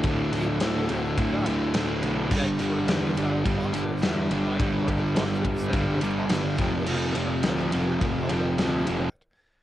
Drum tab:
CC |--------|x-------|--------|x-------|
RD |xxxxxxxx|-xxxxxxx|xxxxxxxx|-xxxxxxx|
SD |-oo---o-|--o---o-|--o---o-|-oo---o-|
BD |o---o---|o---o---|oo-oo--o|----o---|